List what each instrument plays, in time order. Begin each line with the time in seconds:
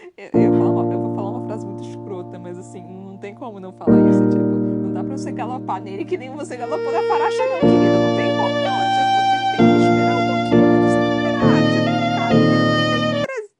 0.34 grand piano A#2 F3 D4 A#4
3.87 grand piano A#2 G3 D#4 A#4
6.61 violin A#4
7.39 violin C5
7.62 grand piano A#2 F3 D4 A#4, violin D5
8.65 violin G5
9.58 grand piano A#2 F3 D4 A#4, violin F5
10.51 grand piano A#2 F3 D4 A#4, violin D5
11.41 grand piano A#2 D#3 C4 A4, violin D#5
11.87 violin F5
12.30 grand piano A#2 D#3 C4 A4, violin D#5
13.16 violin D5